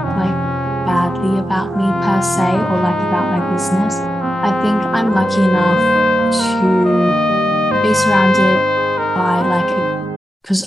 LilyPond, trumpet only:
\new Staff \with { instrumentName = "Trumpet" } { \time 3/4 \key f \minor \tempo 4 = 71 des'4 c'8 r8 f'4 | ees'4 des'4 c'4 | c''4. bes'8 ees''4 | c''4. bes'8 c''8 r8 | }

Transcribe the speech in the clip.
like badly about me per se or like about my business. I think I'm lucky enough to be surrounded by like a because